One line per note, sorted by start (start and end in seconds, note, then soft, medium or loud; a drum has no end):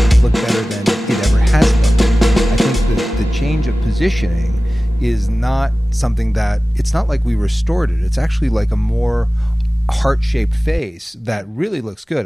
0.11 0.32 A1 loud
0.11 kick loud
0.11 closed hi-hat medium
0.34 snare soft
0.48 snare medium
0.48 closed hi-hat medium
0.71 closed hi-hat soft
0.86 snare loud
0.86 closed hi-hat medium
1.09 snare soft
1.23 1.58 A1 medium
1.23 closed hi-hat medium
1.47 closed hi-hat soft
1.62 2.34 A1 loud
1.62 snare loud
1.62 closed hi-hat medium
1.84 closed hi-hat medium
1.99 snare loud
1.99 closed hi-hat medium
2.21 snare loud
2.21 closed hi-hat medium
2.36 2.57 E1 medium
2.36 snare loud
2.36 closed hi-hat medium
2.58 snare loud
2.58 closed hi-hat medium
2.74 2.94 E1 medium
2.74 closed hi-hat medium
2.97 snare soft
3.13 9.09 A1 medium
9.13 10.79 A1 medium